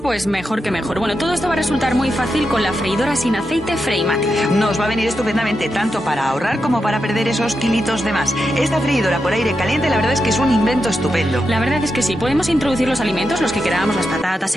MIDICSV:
0, 0, Header, 1, 13, 480
1, 0, Start_track
1, 0, Tempo, 752823
1, 420, Time_signature, 4, 2, 24, 8
1, 1853, Tempo, 719424
1, 4733, Tempo, 751880
1, 5213, Tempo, 703400
1, 7613, Tempo, 722892
1, 9425, End_track
2, 0, Start_track
2, 0, Title_t, "Flute section"
2, 0, Program_c, 0, 73
2, 655, Note_on_c, 0, 80, 99
2, 1356, Note_off_c, 0, 80, 0
2, 1379, Note_on_c, 0, 85, 124
2, 1852, Note_off_c, 0, 85, 0
2, 1854, Note_on_c, 0, 83, 95
2, 2335, Note_off_c, 0, 83, 0
2, 2335, Note_on_c, 0, 80, 115
2, 3301, Note_off_c, 0, 80, 0
2, 3305, Note_on_c, 0, 78, 86
2, 3786, Note_off_c, 0, 78, 0
2, 3790, Note_on_c, 0, 81, 100
2, 4261, Note_off_c, 0, 81, 0
2, 4497, Note_on_c, 0, 80, 92
2, 5188, Note_off_c, 0, 80, 0
2, 5218, Note_on_c, 0, 85, 120
2, 5703, Note_off_c, 0, 85, 0
2, 5706, Note_on_c, 0, 83, 115
2, 6183, Note_on_c, 0, 81, 122
2, 6189, Note_off_c, 0, 83, 0
2, 7117, Note_off_c, 0, 81, 0
2, 7138, Note_on_c, 0, 78, 102
2, 7613, Note_off_c, 0, 78, 0
2, 7615, Note_on_c, 0, 81, 105
2, 8089, Note_off_c, 0, 81, 0
2, 8330, Note_on_c, 0, 80, 92
2, 9032, Note_off_c, 0, 80, 0
2, 9057, Note_on_c, 0, 85, 119
2, 9425, Note_off_c, 0, 85, 0
2, 9425, End_track
3, 0, Start_track
3, 0, Title_t, "Violin section"
3, 0, Program_c, 1, 48
3, 52, Note_on_c, 1, 78, 48
3, 177, Note_off_c, 1, 78, 0
3, 178, Note_on_c, 1, 81, 49
3, 300, Note_off_c, 1, 81, 0
3, 304, Note_on_c, 1, 78, 49
3, 421, Note_off_c, 1, 78, 0
3, 655, Note_on_c, 1, 80, 103
3, 1356, Note_off_c, 1, 80, 0
3, 1379, Note_on_c, 1, 85, 110
3, 1852, Note_off_c, 1, 85, 0
3, 1857, Note_on_c, 1, 83, 98
3, 2331, Note_on_c, 1, 80, 126
3, 2336, Note_off_c, 1, 83, 0
3, 3279, Note_off_c, 1, 80, 0
3, 3312, Note_on_c, 1, 78, 96
3, 3789, Note_off_c, 1, 78, 0
3, 3791, Note_on_c, 1, 81, 101
3, 4262, Note_off_c, 1, 81, 0
3, 4492, Note_on_c, 1, 80, 122
3, 5186, Note_off_c, 1, 80, 0
3, 5216, Note_on_c, 1, 85, 106
3, 5702, Note_off_c, 1, 85, 0
3, 5706, Note_on_c, 1, 83, 112
3, 6189, Note_off_c, 1, 83, 0
3, 6195, Note_on_c, 1, 81, 127
3, 7124, Note_off_c, 1, 81, 0
3, 7138, Note_on_c, 1, 78, 116
3, 7603, Note_off_c, 1, 78, 0
3, 7615, Note_on_c, 1, 81, 118
3, 8089, Note_off_c, 1, 81, 0
3, 8328, Note_on_c, 1, 80, 117
3, 9030, Note_off_c, 1, 80, 0
3, 9063, Note_on_c, 1, 85, 125
3, 9425, Note_off_c, 1, 85, 0
3, 9425, End_track
4, 0, Start_track
4, 0, Title_t, "Oboe"
4, 0, Program_c, 2, 68
4, 416, Note_on_c, 2, 76, 74
4, 518, Note_off_c, 2, 76, 0
4, 653, Note_on_c, 2, 76, 67
4, 755, Note_off_c, 2, 76, 0
4, 894, Note_on_c, 2, 76, 83
4, 996, Note_off_c, 2, 76, 0
4, 1138, Note_on_c, 2, 76, 65
4, 1240, Note_off_c, 2, 76, 0
4, 1378, Note_on_c, 2, 76, 72
4, 1480, Note_off_c, 2, 76, 0
4, 1621, Note_on_c, 2, 76, 74
4, 1723, Note_off_c, 2, 76, 0
4, 1851, Note_on_c, 2, 76, 73
4, 1958, Note_off_c, 2, 76, 0
4, 2096, Note_on_c, 2, 76, 66
4, 2203, Note_off_c, 2, 76, 0
4, 2335, Note_on_c, 2, 76, 79
4, 2442, Note_off_c, 2, 76, 0
4, 2576, Note_on_c, 2, 76, 72
4, 2683, Note_off_c, 2, 76, 0
4, 2820, Note_on_c, 2, 76, 84
4, 2927, Note_off_c, 2, 76, 0
4, 3065, Note_on_c, 2, 76, 62
4, 3172, Note_off_c, 2, 76, 0
4, 3308, Note_on_c, 2, 76, 75
4, 3414, Note_off_c, 2, 76, 0
4, 3542, Note_on_c, 2, 76, 76
4, 3649, Note_off_c, 2, 76, 0
4, 3787, Note_on_c, 2, 76, 71
4, 3894, Note_off_c, 2, 76, 0
4, 4030, Note_on_c, 2, 76, 66
4, 4135, Note_off_c, 2, 76, 0
4, 4264, Note_on_c, 2, 73, 80
4, 4368, Note_off_c, 2, 73, 0
4, 4501, Note_on_c, 2, 73, 66
4, 4607, Note_off_c, 2, 73, 0
4, 4736, Note_on_c, 2, 73, 75
4, 4838, Note_off_c, 2, 73, 0
4, 4979, Note_on_c, 2, 73, 58
4, 5081, Note_off_c, 2, 73, 0
4, 5226, Note_on_c, 2, 73, 70
4, 5334, Note_off_c, 2, 73, 0
4, 5468, Note_on_c, 2, 73, 71
4, 5575, Note_off_c, 2, 73, 0
4, 5706, Note_on_c, 2, 73, 74
4, 5814, Note_off_c, 2, 73, 0
4, 5949, Note_on_c, 2, 73, 75
4, 6057, Note_off_c, 2, 73, 0
4, 6195, Note_on_c, 2, 73, 76
4, 6302, Note_off_c, 2, 73, 0
4, 6435, Note_on_c, 2, 73, 77
4, 6541, Note_off_c, 2, 73, 0
4, 6673, Note_on_c, 2, 73, 77
4, 6778, Note_off_c, 2, 73, 0
4, 6908, Note_on_c, 2, 73, 63
4, 7012, Note_off_c, 2, 73, 0
4, 7146, Note_on_c, 2, 73, 74
4, 7250, Note_off_c, 2, 73, 0
4, 7378, Note_on_c, 2, 73, 75
4, 7484, Note_off_c, 2, 73, 0
4, 7617, Note_on_c, 2, 73, 79
4, 7723, Note_off_c, 2, 73, 0
4, 7853, Note_on_c, 2, 73, 75
4, 7959, Note_off_c, 2, 73, 0
4, 8092, Note_on_c, 2, 76, 99
4, 9425, Note_off_c, 2, 76, 0
4, 9425, End_track
5, 0, Start_track
5, 0, Title_t, "Violin section"
5, 0, Program_c, 3, 48
5, 0, Note_on_c, 3, 74, 83
5, 151, Note_off_c, 3, 74, 0
5, 417, Note_on_c, 3, 68, 94
5, 417, Note_on_c, 3, 71, 94
5, 2306, Note_off_c, 3, 68, 0
5, 2306, Note_off_c, 3, 71, 0
5, 2336, Note_on_c, 3, 76, 89
5, 2338, Note_on_c, 3, 66, 84
5, 4233, Note_off_c, 3, 66, 0
5, 4233, Note_off_c, 3, 76, 0
5, 4254, Note_on_c, 3, 73, 102
5, 4255, Note_on_c, 3, 68, 90
5, 6157, Note_off_c, 3, 68, 0
5, 6195, Note_on_c, 3, 66, 90
5, 8059, Note_off_c, 3, 73, 0
5, 8066, Note_off_c, 3, 66, 0
5, 8100, Note_on_c, 3, 76, 98
5, 8102, Note_on_c, 3, 71, 96
5, 9425, Note_off_c, 3, 71, 0
5, 9425, Note_off_c, 3, 76, 0
5, 9425, End_track
6, 0, Start_track
6, 0, Title_t, "Clarinet"
6, 0, Program_c, 4, 71
6, 429, Note_on_c, 4, 64, 87
6, 531, Note_off_c, 4, 64, 0
6, 663, Note_on_c, 4, 64, 72
6, 765, Note_off_c, 4, 64, 0
6, 892, Note_on_c, 4, 64, 68
6, 994, Note_off_c, 4, 64, 0
6, 1132, Note_on_c, 4, 64, 66
6, 1234, Note_off_c, 4, 64, 0
6, 1388, Note_on_c, 4, 64, 73
6, 1490, Note_off_c, 4, 64, 0
6, 1628, Note_on_c, 4, 64, 76
6, 1730, Note_off_c, 4, 64, 0
6, 1852, Note_on_c, 4, 64, 84
6, 1959, Note_off_c, 4, 64, 0
6, 2097, Note_on_c, 4, 64, 74
6, 2204, Note_off_c, 4, 64, 0
6, 2329, Note_on_c, 4, 66, 80
6, 2436, Note_off_c, 4, 66, 0
6, 2574, Note_on_c, 4, 66, 74
6, 2681, Note_off_c, 4, 66, 0
6, 2814, Note_on_c, 4, 66, 62
6, 2921, Note_off_c, 4, 66, 0
6, 3061, Note_on_c, 4, 66, 73
6, 3168, Note_off_c, 4, 66, 0
6, 3299, Note_on_c, 4, 66, 75
6, 3406, Note_off_c, 4, 66, 0
6, 3545, Note_on_c, 4, 66, 77
6, 3652, Note_off_c, 4, 66, 0
6, 3791, Note_on_c, 4, 66, 82
6, 3897, Note_off_c, 4, 66, 0
6, 4031, Note_on_c, 4, 66, 69
6, 4135, Note_off_c, 4, 66, 0
6, 4263, Note_on_c, 4, 64, 77
6, 4368, Note_off_c, 4, 64, 0
6, 4509, Note_on_c, 4, 64, 81
6, 4612, Note_off_c, 4, 64, 0
6, 4740, Note_on_c, 4, 64, 73
6, 4842, Note_off_c, 4, 64, 0
6, 4979, Note_on_c, 4, 64, 69
6, 5081, Note_off_c, 4, 64, 0
6, 5216, Note_on_c, 4, 64, 77
6, 5325, Note_off_c, 4, 64, 0
6, 5470, Note_on_c, 4, 64, 71
6, 5576, Note_off_c, 4, 64, 0
6, 5704, Note_on_c, 4, 64, 73
6, 5812, Note_off_c, 4, 64, 0
6, 5951, Note_on_c, 4, 64, 70
6, 6058, Note_off_c, 4, 64, 0
6, 6188, Note_on_c, 4, 66, 81
6, 6296, Note_off_c, 4, 66, 0
6, 6439, Note_on_c, 4, 66, 77
6, 6544, Note_off_c, 4, 66, 0
6, 6677, Note_on_c, 4, 66, 70
6, 6781, Note_off_c, 4, 66, 0
6, 6919, Note_on_c, 4, 66, 69
6, 7021, Note_off_c, 4, 66, 0
6, 7143, Note_on_c, 4, 66, 85
6, 7248, Note_off_c, 4, 66, 0
6, 7383, Note_on_c, 4, 66, 77
6, 7489, Note_off_c, 4, 66, 0
6, 7618, Note_on_c, 4, 66, 86
6, 7723, Note_off_c, 4, 66, 0
6, 7854, Note_on_c, 4, 66, 75
6, 7960, Note_off_c, 4, 66, 0
6, 8090, Note_on_c, 4, 64, 88
6, 9425, Note_off_c, 4, 64, 0
6, 9425, End_track
7, 0, Start_track
7, 0, Title_t, "Harp"
7, 0, Program_c, 5, 46
7, 0, Note_on_c, 5, 47, 60
7, 0, Note_on_c, 5, 54, 55
7, 0, Note_on_c, 5, 57, 53
7, 0, Note_on_c, 5, 66, 49
7, 380, Note_off_c, 5, 47, 0
7, 395, Note_off_c, 5, 54, 0
7, 409, Note_off_c, 5, 57, 0
7, 420, Note_on_c, 5, 52, 84
7, 423, Note_off_c, 5, 66, 0
7, 535, Note_on_c, 5, 56, 57
7, 654, Note_on_c, 5, 59, 67
7, 773, Note_on_c, 5, 64, 63
7, 892, Note_on_c, 5, 68, 77
7, 1012, Note_on_c, 5, 71, 73
7, 1136, Note_on_c, 5, 76, 67
7, 1373, Note_off_c, 5, 76, 0
7, 1500, Note_on_c, 5, 80, 70
7, 1624, Note_on_c, 5, 76, 74
7, 1732, Note_off_c, 5, 71, 0
7, 1739, Note_on_c, 5, 71, 73
7, 1850, Note_off_c, 5, 68, 0
7, 1858, Note_on_c, 5, 68, 76
7, 1963, Note_off_c, 5, 59, 0
7, 1971, Note_on_c, 5, 59, 60
7, 2085, Note_off_c, 5, 56, 0
7, 2093, Note_on_c, 5, 56, 57
7, 2211, Note_off_c, 5, 59, 0
7, 2219, Note_on_c, 5, 59, 52
7, 2338, Note_on_c, 5, 50, 89
7, 2352, Note_off_c, 5, 80, 0
7, 2353, Note_off_c, 5, 56, 0
7, 2354, Note_off_c, 5, 52, 0
7, 2354, Note_off_c, 5, 71, 0
7, 2355, Note_off_c, 5, 68, 0
7, 2356, Note_off_c, 5, 59, 0
7, 2459, Note_on_c, 5, 62, 56
7, 2580, Note_on_c, 5, 54, 68
7, 2687, Note_off_c, 5, 64, 0
7, 2695, Note_on_c, 5, 64, 63
7, 2813, Note_off_c, 5, 54, 0
7, 2821, Note_on_c, 5, 54, 79
7, 3052, Note_off_c, 5, 76, 0
7, 3060, Note_on_c, 5, 76, 69
7, 3187, Note_on_c, 5, 66, 65
7, 3293, Note_off_c, 5, 76, 0
7, 3301, Note_on_c, 5, 76, 77
7, 3413, Note_off_c, 5, 66, 0
7, 3421, Note_on_c, 5, 66, 66
7, 3533, Note_off_c, 5, 76, 0
7, 3541, Note_on_c, 5, 76, 66
7, 3656, Note_off_c, 5, 66, 0
7, 3664, Note_on_c, 5, 66, 63
7, 3780, Note_off_c, 5, 64, 0
7, 3788, Note_on_c, 5, 64, 72
7, 3899, Note_off_c, 5, 54, 0
7, 3907, Note_on_c, 5, 54, 58
7, 4022, Note_off_c, 5, 62, 0
7, 4030, Note_on_c, 5, 62, 60
7, 4138, Note_off_c, 5, 54, 0
7, 4146, Note_on_c, 5, 54, 56
7, 4258, Note_on_c, 5, 49, 91
7, 4277, Note_off_c, 5, 66, 0
7, 4279, Note_off_c, 5, 50, 0
7, 4280, Note_off_c, 5, 54, 0
7, 4281, Note_off_c, 5, 62, 0
7, 4376, Note_on_c, 5, 56, 53
7, 4492, Note_on_c, 5, 61, 76
7, 4607, Note_off_c, 5, 64, 0
7, 4615, Note_on_c, 5, 64, 61
7, 4733, Note_on_c, 5, 68, 76
7, 4849, Note_on_c, 5, 73, 73
7, 4965, Note_off_c, 5, 76, 0
7, 4973, Note_on_c, 5, 76, 69
7, 5207, Note_off_c, 5, 76, 0
7, 5341, Note_on_c, 5, 80, 75
7, 5459, Note_on_c, 5, 76, 69
7, 5571, Note_off_c, 5, 73, 0
7, 5579, Note_on_c, 5, 73, 72
7, 5695, Note_off_c, 5, 68, 0
7, 5703, Note_on_c, 5, 68, 83
7, 5821, Note_off_c, 5, 61, 0
7, 5829, Note_on_c, 5, 61, 63
7, 5938, Note_off_c, 5, 56, 0
7, 5946, Note_on_c, 5, 56, 69
7, 6061, Note_off_c, 5, 61, 0
7, 6069, Note_on_c, 5, 61, 55
7, 6189, Note_on_c, 5, 42, 93
7, 6205, Note_off_c, 5, 49, 0
7, 6206, Note_off_c, 5, 76, 0
7, 6207, Note_off_c, 5, 56, 0
7, 6207, Note_off_c, 5, 64, 0
7, 6207, Note_off_c, 5, 68, 0
7, 6208, Note_off_c, 5, 80, 0
7, 6310, Note_on_c, 5, 49, 66
7, 6428, Note_on_c, 5, 54, 70
7, 6538, Note_off_c, 5, 61, 0
7, 6546, Note_on_c, 5, 61, 60
7, 6667, Note_on_c, 5, 66, 76
7, 6777, Note_off_c, 5, 61, 0
7, 6786, Note_on_c, 5, 61, 84
7, 6897, Note_off_c, 5, 73, 0
7, 6906, Note_on_c, 5, 73, 80
7, 7137, Note_off_c, 5, 73, 0
7, 7145, Note_on_c, 5, 73, 85
7, 7371, Note_off_c, 5, 73, 0
7, 7487, Note_off_c, 5, 66, 0
7, 7609, Note_off_c, 5, 61, 0
7, 7724, Note_off_c, 5, 54, 0
7, 7732, Note_on_c, 5, 54, 62
7, 7846, Note_off_c, 5, 49, 0
7, 7854, Note_on_c, 5, 49, 60
7, 7966, Note_off_c, 5, 54, 0
7, 7974, Note_on_c, 5, 54, 59
7, 8089, Note_on_c, 5, 52, 90
7, 8108, Note_off_c, 5, 42, 0
7, 8109, Note_off_c, 5, 49, 0
7, 8110, Note_off_c, 5, 54, 0
7, 8210, Note_on_c, 5, 56, 59
7, 8443, Note_on_c, 5, 71, 64
7, 8678, Note_on_c, 5, 76, 82
7, 8805, Note_on_c, 5, 83, 72
7, 9053, Note_off_c, 5, 83, 0
7, 9061, Note_on_c, 5, 83, 83
7, 9290, Note_off_c, 5, 83, 0
7, 9409, Note_off_c, 5, 76, 0
7, 9425, Note_off_c, 5, 52, 0
7, 9425, Note_off_c, 5, 56, 0
7, 9425, Note_off_c, 5, 71, 0
7, 9425, End_track
8, 0, Start_track
8, 0, Title_t, "Viola section"
8, 0, Program_c, 6, 48
8, 0, Note_on_c, 6, 57, 63
8, 177, Note_off_c, 6, 57, 0
8, 181, Note_on_c, 6, 56, 58
8, 411, Note_off_c, 6, 56, 0
8, 416, Note_on_c, 6, 64, 88
8, 418, Note_on_c, 6, 56, 94
8, 2307, Note_off_c, 6, 56, 0
8, 2333, Note_on_c, 6, 57, 84
8, 4230, Note_off_c, 6, 64, 0
8, 4231, Note_off_c, 6, 57, 0
8, 4265, Note_on_c, 6, 61, 82
8, 4267, Note_on_c, 6, 64, 91
8, 6163, Note_off_c, 6, 64, 0
8, 6191, Note_on_c, 6, 66, 89
8, 8064, Note_off_c, 6, 66, 0
8, 8088, Note_on_c, 6, 68, 82
8, 8091, Note_off_c, 6, 61, 0
8, 8091, Note_on_c, 6, 56, 92
8, 9425, Note_off_c, 6, 56, 0
8, 9425, Note_off_c, 6, 68, 0
8, 9425, End_track
9, 0, Start_track
9, 0, Title_t, "French horn section"
9, 0, Program_c, 7, 60
9, 647, Note_on_c, 7, 56, 118
9, 1352, Note_off_c, 7, 56, 0
9, 1381, Note_on_c, 7, 61, 101
9, 1844, Note_off_c, 7, 61, 0
9, 1854, Note_on_c, 7, 59, 90
9, 2323, Note_on_c, 7, 68, 127
9, 2335, Note_off_c, 7, 59, 0
9, 3275, Note_off_c, 7, 68, 0
9, 3302, Note_on_c, 7, 54, 77
9, 3775, Note_off_c, 7, 54, 0
9, 3785, Note_on_c, 7, 57, 76
9, 4259, Note_off_c, 7, 57, 0
9, 4498, Note_on_c, 7, 56, 101
9, 5189, Note_off_c, 7, 56, 0
9, 5218, Note_on_c, 7, 61, 110
9, 5703, Note_off_c, 7, 61, 0
9, 5707, Note_on_c, 7, 59, 98
9, 6183, Note_on_c, 7, 57, 127
9, 6189, Note_off_c, 7, 59, 0
9, 7118, Note_off_c, 7, 57, 0
9, 7130, Note_on_c, 7, 54, 97
9, 7605, Note_on_c, 7, 57, 91
9, 7609, Note_off_c, 7, 54, 0
9, 8084, Note_off_c, 7, 57, 0
9, 8318, Note_on_c, 7, 56, 109
9, 9026, Note_off_c, 7, 56, 0
9, 9048, Note_on_c, 7, 61, 116
9, 9425, Note_off_c, 7, 61, 0
9, 9425, End_track
10, 0, Start_track
10, 0, Title_t, "Timpani"
10, 0, Program_c, 8, 47
10, 4262, Note_on_c, 8, 49, 105
10, 4947, Note_off_c, 8, 49, 0
10, 9425, End_track
11, 0, Start_track
11, 0, Title_t, "Cello section"
11, 0, Program_c, 10, 48
11, 0, Note_on_c, 10, 62, 75
11, 179, Note_off_c, 10, 62, 0
11, 424, Note_on_c, 10, 40, 83
11, 2310, Note_off_c, 10, 40, 0
11, 2336, Note_on_c, 10, 38, 78
11, 4259, Note_off_c, 10, 38, 0
11, 4263, Note_on_c, 10, 37, 83
11, 6161, Note_off_c, 10, 37, 0
11, 6186, Note_on_c, 10, 42, 92
11, 8062, Note_off_c, 10, 42, 0
11, 8086, Note_on_c, 10, 40, 83
11, 9425, Note_off_c, 10, 40, 0
11, 9425, End_track
12, 0, Start_track
12, 0, Title_t, "Double bass section"
12, 0, Program_c, 11, 48
12, 0, Note_on_c, 11, 35, 69
12, 367, Note_off_c, 11, 35, 0
12, 423, Note_on_c, 11, 28, 91
12, 2309, Note_off_c, 11, 28, 0
12, 2338, Note_on_c, 11, 38, 85
12, 4260, Note_off_c, 11, 38, 0
12, 4265, Note_on_c, 11, 37, 98
12, 6162, Note_off_c, 11, 37, 0
12, 6189, Note_on_c, 11, 30, 99
12, 8063, Note_off_c, 11, 30, 0
12, 8088, Note_on_c, 11, 28, 101
12, 9425, Note_off_c, 11, 28, 0
12, 9425, End_track
13, 0, Start_track
13, 0, Title_t, "Tam-tam"
13, 422, Note_on_c, 9, 52, 63
13, 486, Note_off_c, 9, 52, 0
13, 9425, End_track
0, 0, End_of_file